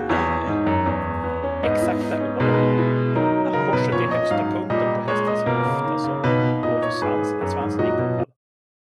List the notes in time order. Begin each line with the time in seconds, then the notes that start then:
Already playing: G#3
0.09 E2 E4 C#5
0.47 G#2 D#4
0.66 F#2
0.86 E2 C#4
1.24 B3
1.43 C#4
1.63 G#2 B3 D#4 D#5
1.82 E4
2.01 D#4
2.20 C#4
2.40 B2 G#3 D#4 B4
2.47 A#4
2.54 B4
2.78 E4
3.15 D#3 F#3 D#4 A#4
3.53 C#3 A#4
3.73 B2 B4
3.92 A#2 F3 C#4 C#5
4.11 D#5
4.31 G#2 F#3 F5
4.70 A#2 G3 D#5
5.08 G#3 C#5
5.27 D#5
5.46 B2 A#3 A#4
5.66 C#3
5.85 D#3
6.04 C#3
6.24 B2 D#4 B4
6.63 A#2 D#5
6.82 C#5
7.02 G#2 G#4 B4
7.41 F#2
7.60 G#2
7.79 A#2 F#3 F#4 D#5
7.98 B2
8.18 A#2 F4